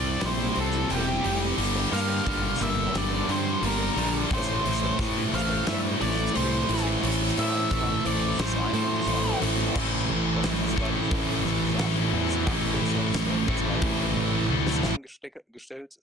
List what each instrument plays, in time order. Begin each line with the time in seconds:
Already playing: picked electric bass C2, distorted electric guitar C3 G3 C4, steel-string acoustic guitar C3 C4 E4, lead electric guitar D5
0.20 picked electric bass A#1, distorted electric guitar C3 G3 C4, steel-string acoustic guitar G4, snare, open hi-hat
0.25 lead electric guitar C5
0.55 picked electric bass C2, distorted electric guitar C3 G3 C4, steel-string acoustic guitar C4, open hi-hat
0.60 lead electric guitar A4
0.87 picked electric bass E1, distorted electric guitar C3 G3 C4, steel-string acoustic guitar E4, lead electric guitar G4, open hi-hat
1.23 picked electric bass F1, distorted electric guitar C3 G3 C4, steel-string acoustic guitar G4, open hi-hat
1.57 picked electric bass G1, distorted electric guitar G2 D3 G3, steel-string acoustic guitar G2, open hi-hat
1.91 distorted electric guitar G2 D3 G3, picked electric bass G2, steel-string acoustic guitar A#3, lead electric guitar F5, open hi-hat
2.24 picked electric bass G1, distorted electric guitar G2 D3 G3, steel-string acoustic guitar G3, kick, open hi-hat
2.59 picked electric bass G1, distorted electric guitar G2 D3 G3, steel-string acoustic guitar A#3, open hi-hat
2.63 lead electric guitar E5
2.92 picked electric bass G1, distorted electric guitar G2 D3 G3, steel-string acoustic guitar D4, snare, open hi-hat
2.98 lead electric guitar D5
3.26 distorted electric guitar G2 D3 G3, picked electric bass G2, steel-string acoustic guitar G3, open hi-hat
3.30 lead electric guitar C5
3.60 picked electric bass G1, distorted electric guitar G2 D3 G3, steel-string acoustic guitar A#3, open hi-hat
3.64 distorted electric guitar D3, lead electric guitar A#4
3.93 picked electric bass A#1, distorted electric guitar G2 D3 G3
3.97 distorted electric guitar G2 D3 G3, steel-string acoustic guitar D4, open hi-hat
4.26 distorted electric guitar A2 E3 A3
4.31 picked electric bass A1, steel-string acoustic guitar A2, distorted electric guitar A2 E3 A3, lead electric guitar C5, kick, open hi-hat
4.62 picked electric bass A1, distorted electric guitar A2 E3 A3, steel-string acoustic guitar C4, open hi-hat
4.67 distorted electric guitar A2 E3 A3
4.97 distorted electric guitar A2 E3 A3, picked electric bass A2, steel-string acoustic guitar A3, kick, open hi-hat
5.31 picked electric bass A1, distorted electric guitar A2 E3 A3, steel-string acoustic guitar C4, open hi-hat
5.35 lead electric guitar F5
5.65 picked electric bass G2, distorted electric guitar A2 E3 A3, steel-string acoustic guitar E4, lead electric guitar E5, snare, open hi-hat
5.99 picked electric bass A1, distorted electric guitar A2 E3 A3, steel-string acoustic guitar A3, lead electric guitar D5, open hi-hat
6.33 picked electric bass C2, distorted electric guitar A2 E3 A3, steel-string acoustic guitar C4, lead electric guitar C5, open hi-hat
6.69 picked electric bass A1, distorted electric guitar A2 E3 A3, steel-string acoustic guitar E4, open hi-hat
7.02 picked electric bass A1, distorted electric guitar A2 E3 A3, steel-string acoustic guitar A2, open hi-hat
7.36 distorted electric guitar A2 E3 A3, picked electric bass A2, steel-string acoustic guitar C4, lead electric guitar E5, open hi-hat
7.71 picked electric bass A1, distorted electric guitar A2 E3 A3, steel-string acoustic guitar A3, kick, open hi-hat
8.05 picked electric bass A1, distorted electric guitar A2 E3 A3, steel-string acoustic guitar C4, lead electric guitar D5, open hi-hat
8.38 picked electric bass A1, distorted electric guitar A2 E3 A3, steel-string acoustic guitar E4, lead electric guitar C5, snare, open hi-hat
8.72 distorted electric guitar A2 E3 A3, picked electric bass A2, steel-string acoustic guitar A3, open hi-hat
9.06 picked electric bass A1, distorted electric guitar A2 E3 A3, steel-string acoustic guitar C4, open hi-hat
9.42 picked electric bass A1, distorted electric guitar A2 E3 A3, steel-string acoustic guitar E4, open hi-hat
9.74 picked electric bass A1, distorted electric guitar A2 E3 A3 C4 E4 A4, kick, crash
9.79 distorted electric guitar A3
10.10 picked electric bass A1
10.43 picked electric bass A1, snare, open hi-hat
10.76 picked electric bass A1, distorted electric guitar A2 E3 A3 C4 E4 A4, kick, snare
11.11 picked electric bass A1, kick, open hi-hat
11.45 picked electric bass A1
11.78 picked electric bass A1, distorted electric guitar A2 E3 A3 C4 E4 A4, snare, open hi-hat
12.13 picked electric bass E2
12.45 picked electric bass A1, distorted electric guitar A2 E3 A3 C4 E4 A4, kick, open hi-hat
12.81 picked electric bass A1
13.14 picked electric bass A1, snare, open hi-hat
13.48 picked electric bass A1, distorted electric guitar A2 E3 A3 C4 E4 A4, kick
13.82 picked electric bass A1, kick, open hi-hat
14.16 picked electric bass A1
14.49 picked electric bass D2, distorted electric guitar A2 E3 A3 C4 E4 A4, high tom
14.67 snare
14.83 picked electric bass A1, snare